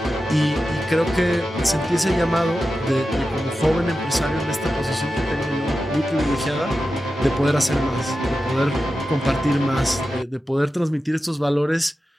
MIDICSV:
0, 0, Header, 1, 4, 480
1, 0, Start_track
1, 0, Tempo, 511945
1, 36, Time_signature, 4, 2, 24, 8
1, 9587, End_track
2, 0, Start_track
2, 0, Title_t, "Harmonica"
2, 0, Program_c, 0, 22
2, 0, Note_on_c, 0, 79, 99
2, 152, Note_off_c, 0, 79, 0
2, 186, Note_on_c, 0, 81, 90
2, 522, Note_off_c, 0, 81, 0
2, 544, Note_on_c, 0, 81, 98
2, 998, Note_off_c, 0, 81, 0
2, 1512, Note_on_c, 0, 79, 90
2, 1630, Note_on_c, 0, 81, 100
2, 1644, Note_off_c, 0, 79, 0
2, 2351, Note_on_c, 0, 79, 86
2, 2365, Note_off_c, 0, 81, 0
2, 2475, Note_on_c, 0, 76, 85
2, 2489, Note_off_c, 0, 79, 0
2, 2691, Note_off_c, 0, 76, 0
2, 2724, Note_on_c, 0, 73, 97
2, 3169, Note_off_c, 0, 73, 0
2, 3655, Note_on_c, 0, 79, 100
2, 3760, Note_off_c, 0, 79, 0
2, 3789, Note_on_c, 0, 81, 84
2, 4125, Note_off_c, 0, 81, 0
2, 4150, Note_on_c, 0, 81, 111
2, 5538, Note_off_c, 0, 81, 0
2, 7501, Note_on_c, 0, 79, 97
2, 7626, Note_on_c, 0, 81, 95
2, 7640, Note_off_c, 0, 79, 0
2, 7961, Note_off_c, 0, 81, 0
2, 7991, Note_on_c, 0, 84, 107
2, 9374, Note_off_c, 0, 84, 0
2, 9587, End_track
3, 0, Start_track
3, 0, Title_t, "Overdriven electric guitar"
3, 0, Program_c, 1, 29
3, 46, Note_on_c, 1, 57, 95
3, 53, Note_on_c, 1, 64, 92
3, 64, Note_on_c, 1, 69, 105
3, 66, Note_on_c, 1, 73, 115
3, 259, Note_off_c, 1, 57, 0
3, 270, Note_on_c, 1, 57, 86
3, 272, Note_off_c, 1, 64, 0
3, 282, Note_off_c, 1, 69, 0
3, 283, Note_on_c, 1, 64, 91
3, 293, Note_on_c, 1, 69, 96
3, 294, Note_off_c, 1, 73, 0
3, 305, Note_on_c, 1, 73, 103
3, 501, Note_off_c, 1, 57, 0
3, 511, Note_off_c, 1, 64, 0
3, 512, Note_on_c, 1, 57, 92
3, 521, Note_off_c, 1, 69, 0
3, 523, Note_on_c, 1, 64, 106
3, 526, Note_off_c, 1, 73, 0
3, 532, Note_on_c, 1, 69, 105
3, 537, Note_on_c, 1, 73, 108
3, 743, Note_off_c, 1, 57, 0
3, 748, Note_off_c, 1, 64, 0
3, 754, Note_on_c, 1, 57, 92
3, 760, Note_on_c, 1, 64, 97
3, 762, Note_off_c, 1, 69, 0
3, 769, Note_off_c, 1, 73, 0
3, 773, Note_on_c, 1, 69, 85
3, 780, Note_on_c, 1, 73, 88
3, 988, Note_off_c, 1, 57, 0
3, 998, Note_off_c, 1, 64, 0
3, 999, Note_on_c, 1, 57, 104
3, 1004, Note_off_c, 1, 69, 0
3, 1009, Note_on_c, 1, 64, 109
3, 1015, Note_on_c, 1, 69, 112
3, 1017, Note_off_c, 1, 73, 0
3, 1028, Note_on_c, 1, 73, 116
3, 1221, Note_off_c, 1, 57, 0
3, 1228, Note_off_c, 1, 64, 0
3, 1232, Note_on_c, 1, 57, 78
3, 1239, Note_on_c, 1, 64, 80
3, 1240, Note_off_c, 1, 69, 0
3, 1249, Note_off_c, 1, 73, 0
3, 1251, Note_on_c, 1, 69, 90
3, 1260, Note_on_c, 1, 73, 95
3, 1461, Note_off_c, 1, 57, 0
3, 1465, Note_off_c, 1, 64, 0
3, 1470, Note_on_c, 1, 55, 97
3, 1471, Note_off_c, 1, 69, 0
3, 1476, Note_off_c, 1, 73, 0
3, 1480, Note_on_c, 1, 62, 106
3, 1487, Note_on_c, 1, 67, 98
3, 1492, Note_on_c, 1, 74, 103
3, 1701, Note_off_c, 1, 55, 0
3, 1704, Note_on_c, 1, 51, 98
3, 1706, Note_off_c, 1, 62, 0
3, 1709, Note_off_c, 1, 67, 0
3, 1712, Note_off_c, 1, 74, 0
3, 1717, Note_on_c, 1, 58, 93
3, 1722, Note_on_c, 1, 63, 106
3, 1733, Note_on_c, 1, 70, 112
3, 1938, Note_off_c, 1, 51, 0
3, 1943, Note_off_c, 1, 58, 0
3, 1946, Note_on_c, 1, 57, 99
3, 1947, Note_off_c, 1, 63, 0
3, 1952, Note_off_c, 1, 70, 0
3, 1957, Note_on_c, 1, 64, 106
3, 1964, Note_on_c, 1, 69, 115
3, 1973, Note_on_c, 1, 73, 110
3, 2194, Note_off_c, 1, 57, 0
3, 2198, Note_on_c, 1, 57, 89
3, 2205, Note_off_c, 1, 64, 0
3, 2209, Note_on_c, 1, 64, 86
3, 2215, Note_off_c, 1, 69, 0
3, 2218, Note_on_c, 1, 69, 95
3, 2226, Note_off_c, 1, 73, 0
3, 2229, Note_on_c, 1, 73, 94
3, 2430, Note_off_c, 1, 57, 0
3, 2440, Note_off_c, 1, 64, 0
3, 2442, Note_on_c, 1, 57, 95
3, 2446, Note_off_c, 1, 69, 0
3, 2449, Note_off_c, 1, 73, 0
3, 2451, Note_on_c, 1, 64, 104
3, 2458, Note_on_c, 1, 69, 99
3, 2461, Note_on_c, 1, 73, 107
3, 2664, Note_off_c, 1, 57, 0
3, 2676, Note_off_c, 1, 64, 0
3, 2676, Note_on_c, 1, 57, 83
3, 2681, Note_off_c, 1, 69, 0
3, 2687, Note_on_c, 1, 64, 88
3, 2691, Note_off_c, 1, 73, 0
3, 2692, Note_on_c, 1, 69, 83
3, 2702, Note_on_c, 1, 73, 85
3, 2912, Note_off_c, 1, 57, 0
3, 2923, Note_off_c, 1, 64, 0
3, 2923, Note_on_c, 1, 57, 97
3, 2926, Note_off_c, 1, 69, 0
3, 2933, Note_off_c, 1, 73, 0
3, 2934, Note_on_c, 1, 64, 97
3, 2938, Note_on_c, 1, 69, 107
3, 2945, Note_on_c, 1, 73, 108
3, 3145, Note_off_c, 1, 57, 0
3, 3153, Note_off_c, 1, 64, 0
3, 3157, Note_on_c, 1, 57, 90
3, 3164, Note_on_c, 1, 64, 91
3, 3165, Note_off_c, 1, 69, 0
3, 3170, Note_off_c, 1, 73, 0
3, 3176, Note_on_c, 1, 69, 93
3, 3181, Note_on_c, 1, 73, 93
3, 3393, Note_off_c, 1, 57, 0
3, 3401, Note_off_c, 1, 64, 0
3, 3404, Note_off_c, 1, 69, 0
3, 3404, Note_on_c, 1, 57, 101
3, 3412, Note_on_c, 1, 64, 107
3, 3415, Note_off_c, 1, 73, 0
3, 3415, Note_on_c, 1, 69, 99
3, 3426, Note_on_c, 1, 73, 111
3, 3626, Note_off_c, 1, 57, 0
3, 3637, Note_off_c, 1, 64, 0
3, 3637, Note_on_c, 1, 57, 87
3, 3648, Note_on_c, 1, 64, 88
3, 3650, Note_off_c, 1, 69, 0
3, 3654, Note_off_c, 1, 73, 0
3, 3661, Note_on_c, 1, 69, 105
3, 3665, Note_on_c, 1, 73, 91
3, 3872, Note_off_c, 1, 57, 0
3, 3879, Note_off_c, 1, 64, 0
3, 3883, Note_on_c, 1, 57, 100
3, 3890, Note_on_c, 1, 64, 111
3, 3891, Note_off_c, 1, 69, 0
3, 3898, Note_off_c, 1, 73, 0
3, 3902, Note_on_c, 1, 69, 109
3, 3910, Note_on_c, 1, 73, 118
3, 4112, Note_off_c, 1, 57, 0
3, 4121, Note_off_c, 1, 64, 0
3, 4124, Note_on_c, 1, 57, 84
3, 4130, Note_off_c, 1, 69, 0
3, 4132, Note_on_c, 1, 64, 91
3, 4135, Note_off_c, 1, 73, 0
3, 4141, Note_on_c, 1, 69, 90
3, 4147, Note_on_c, 1, 73, 93
3, 4350, Note_off_c, 1, 57, 0
3, 4360, Note_off_c, 1, 64, 0
3, 4361, Note_on_c, 1, 57, 100
3, 4369, Note_off_c, 1, 69, 0
3, 4371, Note_on_c, 1, 64, 97
3, 4376, Note_off_c, 1, 73, 0
3, 4380, Note_on_c, 1, 69, 104
3, 4388, Note_on_c, 1, 73, 107
3, 4589, Note_off_c, 1, 57, 0
3, 4600, Note_off_c, 1, 64, 0
3, 4600, Note_on_c, 1, 57, 86
3, 4609, Note_off_c, 1, 69, 0
3, 4611, Note_on_c, 1, 64, 86
3, 4612, Note_off_c, 1, 73, 0
3, 4620, Note_on_c, 1, 69, 90
3, 4623, Note_on_c, 1, 73, 96
3, 4825, Note_off_c, 1, 57, 0
3, 4835, Note_off_c, 1, 64, 0
3, 4836, Note_on_c, 1, 57, 102
3, 4847, Note_on_c, 1, 64, 98
3, 4848, Note_off_c, 1, 69, 0
3, 4850, Note_off_c, 1, 73, 0
3, 4859, Note_on_c, 1, 69, 107
3, 4862, Note_on_c, 1, 73, 106
3, 5065, Note_off_c, 1, 57, 0
3, 5072, Note_off_c, 1, 64, 0
3, 5077, Note_on_c, 1, 57, 84
3, 5083, Note_on_c, 1, 64, 86
3, 5087, Note_off_c, 1, 69, 0
3, 5092, Note_off_c, 1, 73, 0
3, 5098, Note_on_c, 1, 69, 98
3, 5103, Note_on_c, 1, 73, 95
3, 5305, Note_off_c, 1, 57, 0
3, 5308, Note_off_c, 1, 64, 0
3, 5316, Note_off_c, 1, 69, 0
3, 5318, Note_off_c, 1, 73, 0
3, 5324, Note_on_c, 1, 55, 100
3, 5334, Note_on_c, 1, 62, 110
3, 5347, Note_on_c, 1, 67, 111
3, 5350, Note_on_c, 1, 74, 102
3, 5551, Note_off_c, 1, 55, 0
3, 5553, Note_off_c, 1, 62, 0
3, 5554, Note_on_c, 1, 55, 95
3, 5561, Note_off_c, 1, 74, 0
3, 5568, Note_on_c, 1, 62, 98
3, 5573, Note_off_c, 1, 67, 0
3, 5577, Note_on_c, 1, 67, 104
3, 5583, Note_on_c, 1, 74, 114
3, 5790, Note_off_c, 1, 62, 0
3, 5790, Note_on_c, 1, 48, 100
3, 5798, Note_off_c, 1, 74, 0
3, 5800, Note_off_c, 1, 55, 0
3, 5803, Note_on_c, 1, 52, 109
3, 5807, Note_on_c, 1, 55, 106
3, 5814, Note_on_c, 1, 60, 107
3, 5815, Note_off_c, 1, 67, 0
3, 5819, Note_on_c, 1, 64, 112
3, 5829, Note_on_c, 1, 72, 106
3, 6025, Note_off_c, 1, 48, 0
3, 6028, Note_on_c, 1, 48, 86
3, 6036, Note_off_c, 1, 52, 0
3, 6039, Note_off_c, 1, 55, 0
3, 6040, Note_on_c, 1, 52, 82
3, 6043, Note_on_c, 1, 55, 81
3, 6054, Note_off_c, 1, 60, 0
3, 6057, Note_off_c, 1, 64, 0
3, 6057, Note_on_c, 1, 60, 85
3, 6061, Note_on_c, 1, 64, 94
3, 6063, Note_off_c, 1, 72, 0
3, 6066, Note_on_c, 1, 72, 93
3, 6275, Note_off_c, 1, 48, 0
3, 6279, Note_on_c, 1, 48, 97
3, 6283, Note_off_c, 1, 52, 0
3, 6286, Note_on_c, 1, 52, 108
3, 6290, Note_off_c, 1, 55, 0
3, 6294, Note_on_c, 1, 55, 102
3, 6299, Note_off_c, 1, 60, 0
3, 6303, Note_on_c, 1, 60, 104
3, 6307, Note_off_c, 1, 64, 0
3, 6311, Note_on_c, 1, 64, 112
3, 6312, Note_off_c, 1, 72, 0
3, 6316, Note_on_c, 1, 72, 95
3, 6510, Note_off_c, 1, 48, 0
3, 6513, Note_on_c, 1, 48, 81
3, 6516, Note_off_c, 1, 52, 0
3, 6520, Note_on_c, 1, 52, 80
3, 6527, Note_off_c, 1, 55, 0
3, 6530, Note_off_c, 1, 60, 0
3, 6531, Note_on_c, 1, 55, 90
3, 6534, Note_on_c, 1, 60, 93
3, 6542, Note_off_c, 1, 64, 0
3, 6546, Note_on_c, 1, 64, 94
3, 6548, Note_off_c, 1, 72, 0
3, 6552, Note_on_c, 1, 72, 96
3, 6750, Note_off_c, 1, 48, 0
3, 6762, Note_on_c, 1, 48, 99
3, 6764, Note_off_c, 1, 52, 0
3, 6773, Note_off_c, 1, 55, 0
3, 6775, Note_on_c, 1, 52, 97
3, 6781, Note_off_c, 1, 60, 0
3, 6784, Note_on_c, 1, 55, 110
3, 6786, Note_off_c, 1, 64, 0
3, 6792, Note_on_c, 1, 60, 114
3, 6795, Note_off_c, 1, 72, 0
3, 6797, Note_on_c, 1, 64, 107
3, 6806, Note_on_c, 1, 72, 107
3, 6988, Note_off_c, 1, 48, 0
3, 7000, Note_on_c, 1, 48, 82
3, 7003, Note_off_c, 1, 52, 0
3, 7003, Note_off_c, 1, 55, 0
3, 7009, Note_off_c, 1, 60, 0
3, 7014, Note_on_c, 1, 52, 81
3, 7014, Note_on_c, 1, 55, 90
3, 7019, Note_off_c, 1, 64, 0
3, 7020, Note_on_c, 1, 60, 83
3, 7026, Note_off_c, 1, 72, 0
3, 7031, Note_on_c, 1, 64, 95
3, 7037, Note_on_c, 1, 72, 90
3, 7224, Note_off_c, 1, 48, 0
3, 7236, Note_off_c, 1, 52, 0
3, 7236, Note_on_c, 1, 48, 105
3, 7240, Note_off_c, 1, 55, 0
3, 7247, Note_on_c, 1, 52, 101
3, 7251, Note_off_c, 1, 60, 0
3, 7252, Note_on_c, 1, 55, 111
3, 7254, Note_off_c, 1, 64, 0
3, 7263, Note_on_c, 1, 60, 115
3, 7265, Note_off_c, 1, 72, 0
3, 7265, Note_on_c, 1, 64, 119
3, 7276, Note_on_c, 1, 72, 106
3, 7463, Note_off_c, 1, 48, 0
3, 7474, Note_on_c, 1, 48, 85
3, 7476, Note_off_c, 1, 52, 0
3, 7483, Note_off_c, 1, 55, 0
3, 7485, Note_off_c, 1, 60, 0
3, 7487, Note_on_c, 1, 52, 100
3, 7494, Note_on_c, 1, 55, 93
3, 7495, Note_off_c, 1, 64, 0
3, 7496, Note_on_c, 1, 60, 100
3, 7497, Note_off_c, 1, 72, 0
3, 7506, Note_on_c, 1, 64, 89
3, 7509, Note_on_c, 1, 72, 99
3, 7706, Note_off_c, 1, 48, 0
3, 7717, Note_on_c, 1, 48, 98
3, 7718, Note_off_c, 1, 52, 0
3, 7721, Note_off_c, 1, 55, 0
3, 7729, Note_on_c, 1, 52, 109
3, 7732, Note_on_c, 1, 55, 98
3, 7733, Note_off_c, 1, 60, 0
3, 7737, Note_off_c, 1, 64, 0
3, 7744, Note_off_c, 1, 72, 0
3, 7745, Note_on_c, 1, 60, 108
3, 7748, Note_on_c, 1, 64, 104
3, 7756, Note_on_c, 1, 72, 106
3, 7944, Note_off_c, 1, 48, 0
3, 7954, Note_off_c, 1, 52, 0
3, 7955, Note_on_c, 1, 48, 94
3, 7962, Note_off_c, 1, 55, 0
3, 7965, Note_on_c, 1, 52, 88
3, 7968, Note_off_c, 1, 60, 0
3, 7973, Note_on_c, 1, 55, 91
3, 7974, Note_off_c, 1, 64, 0
3, 7979, Note_on_c, 1, 60, 87
3, 7980, Note_off_c, 1, 72, 0
3, 7985, Note_on_c, 1, 64, 93
3, 7991, Note_on_c, 1, 72, 97
3, 8183, Note_off_c, 1, 48, 0
3, 8195, Note_on_c, 1, 48, 103
3, 8198, Note_off_c, 1, 52, 0
3, 8202, Note_off_c, 1, 55, 0
3, 8209, Note_on_c, 1, 52, 101
3, 8213, Note_off_c, 1, 60, 0
3, 8213, Note_on_c, 1, 55, 101
3, 8220, Note_off_c, 1, 72, 0
3, 8221, Note_off_c, 1, 64, 0
3, 8224, Note_on_c, 1, 60, 108
3, 8232, Note_on_c, 1, 64, 104
3, 8232, Note_on_c, 1, 72, 99
3, 8424, Note_off_c, 1, 48, 0
3, 8432, Note_off_c, 1, 52, 0
3, 8435, Note_on_c, 1, 48, 88
3, 8437, Note_off_c, 1, 55, 0
3, 8443, Note_on_c, 1, 52, 91
3, 8448, Note_off_c, 1, 60, 0
3, 8449, Note_on_c, 1, 55, 96
3, 8456, Note_off_c, 1, 64, 0
3, 8458, Note_off_c, 1, 72, 0
3, 8459, Note_on_c, 1, 60, 89
3, 8467, Note_on_c, 1, 64, 100
3, 8469, Note_on_c, 1, 72, 93
3, 8642, Note_off_c, 1, 48, 0
3, 8653, Note_on_c, 1, 48, 102
3, 8655, Note_off_c, 1, 52, 0
3, 8660, Note_off_c, 1, 55, 0
3, 8666, Note_on_c, 1, 52, 93
3, 8670, Note_off_c, 1, 60, 0
3, 8672, Note_on_c, 1, 55, 103
3, 8679, Note_off_c, 1, 64, 0
3, 8681, Note_on_c, 1, 60, 100
3, 8685, Note_off_c, 1, 72, 0
3, 8690, Note_on_c, 1, 64, 106
3, 8696, Note_on_c, 1, 72, 101
3, 8896, Note_off_c, 1, 48, 0
3, 8907, Note_off_c, 1, 52, 0
3, 8908, Note_on_c, 1, 48, 80
3, 8918, Note_on_c, 1, 52, 89
3, 8919, Note_off_c, 1, 55, 0
3, 8923, Note_off_c, 1, 60, 0
3, 8928, Note_off_c, 1, 64, 0
3, 8930, Note_on_c, 1, 55, 90
3, 8934, Note_on_c, 1, 60, 86
3, 8936, Note_off_c, 1, 72, 0
3, 8939, Note_on_c, 1, 64, 91
3, 8947, Note_on_c, 1, 72, 102
3, 9132, Note_off_c, 1, 48, 0
3, 9142, Note_off_c, 1, 52, 0
3, 9143, Note_on_c, 1, 48, 101
3, 9152, Note_off_c, 1, 55, 0
3, 9154, Note_on_c, 1, 52, 104
3, 9158, Note_off_c, 1, 60, 0
3, 9163, Note_on_c, 1, 55, 103
3, 9165, Note_off_c, 1, 64, 0
3, 9166, Note_off_c, 1, 72, 0
3, 9169, Note_on_c, 1, 60, 106
3, 9176, Note_on_c, 1, 64, 103
3, 9177, Note_on_c, 1, 72, 107
3, 9377, Note_off_c, 1, 48, 0
3, 9386, Note_off_c, 1, 52, 0
3, 9388, Note_on_c, 1, 48, 95
3, 9397, Note_off_c, 1, 55, 0
3, 9397, Note_on_c, 1, 52, 85
3, 9407, Note_off_c, 1, 60, 0
3, 9408, Note_off_c, 1, 64, 0
3, 9409, Note_on_c, 1, 55, 94
3, 9418, Note_off_c, 1, 72, 0
3, 9418, Note_on_c, 1, 60, 97
3, 9419, Note_on_c, 1, 64, 94
3, 9429, Note_on_c, 1, 72, 98
3, 9587, Note_off_c, 1, 48, 0
3, 9587, Note_off_c, 1, 52, 0
3, 9587, Note_off_c, 1, 55, 0
3, 9587, Note_off_c, 1, 60, 0
3, 9587, Note_off_c, 1, 64, 0
3, 9587, Note_off_c, 1, 72, 0
3, 9587, End_track
4, 0, Start_track
4, 0, Title_t, "Drums"
4, 42, Note_on_c, 9, 38, 122
4, 45, Note_on_c, 9, 36, 115
4, 45, Note_on_c, 9, 51, 108
4, 136, Note_off_c, 9, 38, 0
4, 138, Note_off_c, 9, 36, 0
4, 139, Note_off_c, 9, 51, 0
4, 285, Note_on_c, 9, 51, 83
4, 379, Note_off_c, 9, 51, 0
4, 522, Note_on_c, 9, 38, 111
4, 525, Note_on_c, 9, 36, 116
4, 525, Note_on_c, 9, 51, 100
4, 616, Note_off_c, 9, 38, 0
4, 618, Note_off_c, 9, 36, 0
4, 619, Note_off_c, 9, 51, 0
4, 764, Note_on_c, 9, 51, 80
4, 858, Note_off_c, 9, 51, 0
4, 998, Note_on_c, 9, 38, 115
4, 1000, Note_on_c, 9, 51, 116
4, 1006, Note_on_c, 9, 36, 122
4, 1091, Note_off_c, 9, 38, 0
4, 1094, Note_off_c, 9, 51, 0
4, 1100, Note_off_c, 9, 36, 0
4, 1247, Note_on_c, 9, 51, 87
4, 1341, Note_off_c, 9, 51, 0
4, 1482, Note_on_c, 9, 38, 108
4, 1485, Note_on_c, 9, 51, 112
4, 1488, Note_on_c, 9, 36, 114
4, 1576, Note_off_c, 9, 38, 0
4, 1579, Note_off_c, 9, 51, 0
4, 1582, Note_off_c, 9, 36, 0
4, 1724, Note_on_c, 9, 51, 79
4, 1818, Note_off_c, 9, 51, 0
4, 1962, Note_on_c, 9, 38, 117
4, 1965, Note_on_c, 9, 51, 118
4, 1968, Note_on_c, 9, 36, 122
4, 2056, Note_off_c, 9, 38, 0
4, 2058, Note_off_c, 9, 51, 0
4, 2062, Note_off_c, 9, 36, 0
4, 2212, Note_on_c, 9, 51, 86
4, 2305, Note_off_c, 9, 51, 0
4, 2446, Note_on_c, 9, 38, 102
4, 2448, Note_on_c, 9, 51, 105
4, 2450, Note_on_c, 9, 36, 108
4, 2539, Note_off_c, 9, 38, 0
4, 2542, Note_off_c, 9, 51, 0
4, 2543, Note_off_c, 9, 36, 0
4, 2687, Note_on_c, 9, 51, 78
4, 2781, Note_off_c, 9, 51, 0
4, 2922, Note_on_c, 9, 38, 118
4, 2924, Note_on_c, 9, 51, 110
4, 2929, Note_on_c, 9, 36, 118
4, 3015, Note_off_c, 9, 38, 0
4, 3018, Note_off_c, 9, 51, 0
4, 3023, Note_off_c, 9, 36, 0
4, 3164, Note_on_c, 9, 51, 80
4, 3258, Note_off_c, 9, 51, 0
4, 3403, Note_on_c, 9, 38, 115
4, 3406, Note_on_c, 9, 51, 105
4, 3408, Note_on_c, 9, 36, 112
4, 3497, Note_off_c, 9, 38, 0
4, 3500, Note_off_c, 9, 51, 0
4, 3502, Note_off_c, 9, 36, 0
4, 3648, Note_on_c, 9, 51, 69
4, 3742, Note_off_c, 9, 51, 0
4, 3878, Note_on_c, 9, 38, 121
4, 3881, Note_on_c, 9, 51, 103
4, 3886, Note_on_c, 9, 36, 119
4, 3972, Note_off_c, 9, 38, 0
4, 3975, Note_off_c, 9, 51, 0
4, 3980, Note_off_c, 9, 36, 0
4, 4123, Note_on_c, 9, 51, 76
4, 4217, Note_off_c, 9, 51, 0
4, 4360, Note_on_c, 9, 38, 104
4, 4363, Note_on_c, 9, 51, 105
4, 4366, Note_on_c, 9, 36, 109
4, 4454, Note_off_c, 9, 38, 0
4, 4456, Note_off_c, 9, 51, 0
4, 4460, Note_off_c, 9, 36, 0
4, 4609, Note_on_c, 9, 51, 81
4, 4702, Note_off_c, 9, 51, 0
4, 4841, Note_on_c, 9, 38, 114
4, 4844, Note_on_c, 9, 51, 108
4, 4846, Note_on_c, 9, 36, 116
4, 4935, Note_off_c, 9, 38, 0
4, 4938, Note_off_c, 9, 51, 0
4, 4939, Note_off_c, 9, 36, 0
4, 5083, Note_on_c, 9, 51, 80
4, 5176, Note_off_c, 9, 51, 0
4, 5323, Note_on_c, 9, 38, 122
4, 5325, Note_on_c, 9, 36, 110
4, 5325, Note_on_c, 9, 51, 110
4, 5416, Note_off_c, 9, 38, 0
4, 5419, Note_off_c, 9, 36, 0
4, 5419, Note_off_c, 9, 51, 0
4, 5567, Note_on_c, 9, 51, 79
4, 5661, Note_off_c, 9, 51, 0
4, 5799, Note_on_c, 9, 38, 127
4, 5801, Note_on_c, 9, 49, 111
4, 5806, Note_on_c, 9, 36, 125
4, 5892, Note_off_c, 9, 38, 0
4, 5895, Note_off_c, 9, 49, 0
4, 5899, Note_off_c, 9, 36, 0
4, 6048, Note_on_c, 9, 51, 85
4, 6141, Note_off_c, 9, 51, 0
4, 6287, Note_on_c, 9, 36, 102
4, 6287, Note_on_c, 9, 38, 112
4, 6290, Note_on_c, 9, 51, 107
4, 6380, Note_off_c, 9, 36, 0
4, 6381, Note_off_c, 9, 38, 0
4, 6384, Note_off_c, 9, 51, 0
4, 6526, Note_on_c, 9, 51, 83
4, 6619, Note_off_c, 9, 51, 0
4, 6767, Note_on_c, 9, 38, 124
4, 6768, Note_on_c, 9, 36, 117
4, 6769, Note_on_c, 9, 51, 105
4, 6860, Note_off_c, 9, 38, 0
4, 6862, Note_off_c, 9, 36, 0
4, 6863, Note_off_c, 9, 51, 0
4, 7007, Note_on_c, 9, 51, 85
4, 7100, Note_off_c, 9, 51, 0
4, 7240, Note_on_c, 9, 38, 111
4, 7243, Note_on_c, 9, 51, 105
4, 7245, Note_on_c, 9, 36, 120
4, 7334, Note_off_c, 9, 38, 0
4, 7337, Note_off_c, 9, 51, 0
4, 7339, Note_off_c, 9, 36, 0
4, 7482, Note_on_c, 9, 51, 72
4, 7576, Note_off_c, 9, 51, 0
4, 7723, Note_on_c, 9, 38, 118
4, 7725, Note_on_c, 9, 36, 125
4, 7726, Note_on_c, 9, 51, 113
4, 7817, Note_off_c, 9, 38, 0
4, 7818, Note_off_c, 9, 36, 0
4, 7820, Note_off_c, 9, 51, 0
4, 7959, Note_on_c, 9, 51, 80
4, 8052, Note_off_c, 9, 51, 0
4, 8198, Note_on_c, 9, 38, 113
4, 8201, Note_on_c, 9, 51, 91
4, 8203, Note_on_c, 9, 36, 113
4, 8292, Note_off_c, 9, 38, 0
4, 8294, Note_off_c, 9, 51, 0
4, 8296, Note_off_c, 9, 36, 0
4, 8436, Note_on_c, 9, 51, 73
4, 8530, Note_off_c, 9, 51, 0
4, 8678, Note_on_c, 9, 38, 115
4, 8681, Note_on_c, 9, 51, 103
4, 8683, Note_on_c, 9, 36, 115
4, 8772, Note_off_c, 9, 38, 0
4, 8774, Note_off_c, 9, 51, 0
4, 8776, Note_off_c, 9, 36, 0
4, 8922, Note_on_c, 9, 51, 80
4, 9015, Note_off_c, 9, 51, 0
4, 9160, Note_on_c, 9, 38, 111
4, 9162, Note_on_c, 9, 36, 126
4, 9163, Note_on_c, 9, 51, 106
4, 9253, Note_off_c, 9, 38, 0
4, 9256, Note_off_c, 9, 36, 0
4, 9256, Note_off_c, 9, 51, 0
4, 9404, Note_on_c, 9, 51, 81
4, 9498, Note_off_c, 9, 51, 0
4, 9587, End_track
0, 0, End_of_file